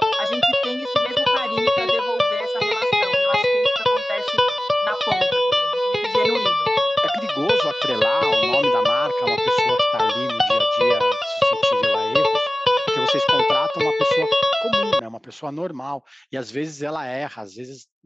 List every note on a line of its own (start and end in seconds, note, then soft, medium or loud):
0.02 0.13 A4 medium
0.13 0.33 C#5 medium
0.33 0.43 D5 medium
0.43 0.53 F5 medium
0.53 0.63 C#5 medium
0.63 0.85 D5 medium
0.85 0.95 B4 medium
0.96 1.06 D5 medium
1.06 1.16 B4 medium
1.17 1.26 D5 medium
1.26 1.37 B4 medium
1.37 1.57 C#5 medium
1.58 1.68 A4 medium
1.67 1.78 C#5 medium
1.78 1.88 F#4 medium
1.89 1.99 C#5 medium
1.99 2.20 B4 medium
2.20 2.40 D5 medium
2.40 2.61 B4 medium
2.62 2.71 G#4 medium
2.71 2.82 A4 medium
2.82 2.92 B4 medium
2.93 3.03 G#4 medium
3.03 3.13 B4 medium
3.14 3.34 C#5 medium
3.34 3.44 G#4 medium
3.44 3.65 B4 medium
3.65 3.76 C#5 medium
3.76 3.85 E5 medium
3.86 3.97 B4 medium
3.97 4.18 C#5 medium
4.18 4.28 B4 medium
4.28 4.38 D5 medium
4.38 4.48 B4 medium
4.49 4.58 D5 medium
4.58 4.69 B4 medium
4.70 4.90 D5 medium
4.90 5.01 B4 medium
5.01 5.11 D5 medium
5.12 5.22 F#4 medium
5.21 5.32 C#5 medium
5.32 5.52 B4 medium
5.52 5.73 D5 medium
5.73 5.94 B4 medium
5.94 6.04 G#4 medium
6.04 6.15 A4 medium
6.15 6.25 B4 medium
6.25 6.35 A4 medium
6.35 6.46 B4 medium
6.46 6.67 D5 medium
6.67 6.77 A4 medium
6.77 6.97 C#5 medium
6.97 7.08 D5 medium
7.08 7.18 F5 medium
7.18 7.29 C#5 medium
7.29 7.49 D5 medium
7.49 7.60 B4 medium
7.60 7.71 D5 medium
7.71 7.82 B4 medium
7.82 7.92 D5 medium
7.92 8.01 B4 medium
8.02 8.22 C#5 medium
8.23 8.33 A4 medium
8.32 8.43 C#5 medium
8.43 8.53 F#4 medium
8.53 8.63 C#5 medium
8.64 8.85 B4 medium
8.85 9.06 D5 medium
9.06 9.27 B4 medium
9.27 9.37 G#4 medium
9.38 9.48 A4 medium
9.48 9.58 B4 medium
9.58 9.68 A4 medium
9.69 9.79 B4 medium
9.79 9.99 D5 medium
10.00 10.10 A4 medium
10.10 10.30 C#5 medium
10.30 10.40 D5 medium
10.40 10.50 F#5 medium
10.50 10.60 C#5 medium
10.60 10.81 D5 medium
10.81 10.91 B4 medium
10.90 11.00 D5 medium
11.01 11.12 B4 medium
11.12 11.22 D5 medium
11.22 11.42 E5 medium
11.42 11.53 C#5 medium
11.53 11.63 A4 medium
11.63 11.73 C#5 medium
11.73 11.83 B4 medium
11.83 11.94 C#5 medium
11.94 12.15 A4 medium
12.16 12.26 C#5 medium
12.25 12.36 A4 medium
12.35 12.47 D5 medium
12.47 12.66 C#5 medium
12.67 12.77 B4 medium
12.77 12.88 C#5 medium
12.88 13.09 A4 loud
13.09 13.28 C#5 medium
13.29 13.39 B4 loud
13.39 13.50 A4 medium
13.50 13.70 D5 medium
13.70 13.80 C#5 medium
13.81 14.01 A4 medium
14.01 14.11 C#5 medium
14.11 14.22 B4 medium
14.22 14.32 A4 medium
14.32 14.41 C#5 medium
14.43 14.53 C#5 medium
14.53 14.73 E5 loud
14.73 14.83 C#5 medium
14.83 14.92 A4 medium
14.93 14.99 C#5 medium